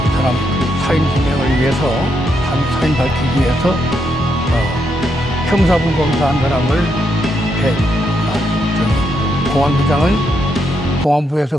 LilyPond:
<<
  \new Staff \with { instrumentName = "Lead electric guitar" } { \time 4/4 \key e \major \tempo 4 = 109 cis''2 a'8 b'4 r8 | dis''4 e''4 dis''4 cis''4 | b'2 b'8 gis'4 r8 | dis''4 e''4 dis''2 |
cis''2. r4 | }
  \new Staff \with { instrumentName = "Clean electric guitar" } { \time 4/4 \key e \major e8 a8 cis'8 a8 e8 cis'8 gis'8 cis'8 | r8 b4 b4. gis'4~ | gis'8 b4 b4. gis'8 dis'8 | e8 a8 cis'8 a8 e8 cis'8 gis'8 cis'8 |
e8 a8 cis'8 a8 e8 cis'8 gis'8 cis'8 | }
  \new Staff \with { instrumentName = "Overdriven electric guitar" } { \time 4/4 \key e \major <fis, cis fis a cis' fis'>8 <fis a cis' fis'>16 <fis a cis' fis'>16 <fis, cis fis a cis' fis'>16 <fis a cis' fis'>8 <fis a cis' fis'>8 <fis a cis' fis'>16 <fis a cis' fis'>16 <fis a cis' fis'>16 <fis, cis fis a cis' fis'>8 <fis a cis' fis'>16 <fis a cis' fis'>16 | <e, b, e gis b e'>8 <e gis b e'>16 <e gis b e'>16 <e, b, e gis b e'>16 <e gis b e'>8 <e gis b e'>8 <e gis b e'>16 <e gis b e'>16 <e gis b e'>16 <e, b, e gis b e'>8 <e gis b e'>16 <e gis b e'>16 | <e, b, e gis b e'>8 <e gis b e'>16 <e gis b e'>16 <e, b, e gis b e'>16 <e gis b e'>8 <e gis b e'>8 <e gis b e'>16 <e gis b e'>16 <e gis b e'>16 <e, b, e gis b e'>8 <e gis b e'>16 <e gis b e'>16 | <a, e a cis' e'>8 <e a cis' e'>16 <a cis' e'>16 <a, e a cis' e'>16 <a cis' e'>8 <a cis' e'>8 <a cis' e'>16 <e a cis' e'>16 <a cis' e'>16 <a, e a cis' e'>8 <e a cis' e'>16 <a cis' e'>16 |
<fis, cis fis a cis' fis'>8 <fis a cis' fis'>16 <fis a cis' fis'>16 <fis, cis fis a cis' fis'>16 <fis a cis' fis'>8 <fis a cis' fis'>8 <fis a cis' fis'>16 <fis a cis' fis'>16 <fis a cis' fis'>16 <fis, cis fis a cis' fis'>8 <fis a cis' fis'>16 <fis a cis' fis'>16 | }
  \new Staff \with { instrumentName = "Distorted electric guitar" } { \clef bass \time 4/4 \key e \major <fis, cis fis>8 <fis, cis fis>16 <cis fis>8. <fis, cis fis>16 <cis fis>16 <fis, cis fis>16 <cis fis>16 <fis, cis fis>16 <cis fis>16 <fis, cis fis>8 <fis, cis fis>16 <cis fis>16 | <e, b, e>8 <e, b, e>16 <b, e>8. <e, b, e>16 <b, e>16 <e, b, e>16 <b, e>16 <e, b, e>16 <b, e>16 <e, b, e>8 <e, b, e>16 <b, e>16 | <e, b, e>8 <e, b, e>16 <b, e>8. <e, b, e>16 <b, e>16 <e, b, e>16 <b, e>16 <e, b, e>16 <b, e>16 <e, b, e>8 <e, b, e>16 <b, e>16 | <a, e a>8 <a, e a>16 <e a>8. <a, e a>16 <e a>16 <a, e a>16 <e a>16 <a, e a>16 <e a>16 <a, e a>8 <a, e a>16 <e a>16 |
<fis, cis fis>8 <fis, cis fis>16 <cis fis>8. <fis, cis fis>16 <cis fis>16 <fis, cis fis>16 <cis fis>16 <fis, cis fis>16 <cis fis>16 <fis, cis fis>8 <fis, cis fis>16 <cis fis>16 | }
  \new Staff \with { instrumentName = "Fingered electric bass" } { \clef bass \time 4/4 \key e \major fis,,8 fis,,8 fis,,8 fis,,8 fis,,8 fis,,8 fis,,8 fis,,8 | e,,8 e,,8 e,,8 e,,8 e,,8 e,,8 e,,8 e,,8 | e,,8 e,,8 e,,8 e,,8 e,,8 e,,8 e,,8 e,,8 | a,,8 a,,8 a,,8 a,,8 a,,8 a,,8 a,,8 a,,8 |
fis,,8 fis,,8 fis,,8 fis,,8 fis,,8 fis,,8 fis,,8 fis,,8 | }
  \new DrumStaff \with { instrumentName = "Drums" } \drummode { \time 4/4 <hho bd>4 <hho sn>4 <hho bd>8 bd8 <hho sn>4 | <hho bd>4 <hho sn>4 <hho bd>4 <hho sn>4 | <hho bd>4 <hho sn>4 <hho bd>4 <hho sn>4 | <hho bd>4 <hho sn>4 <hho bd>4 <hho sn>4 |
<hho bd>4 <hho sn>4 <hho bd>8 bd8 <hho sn>4 | }
>>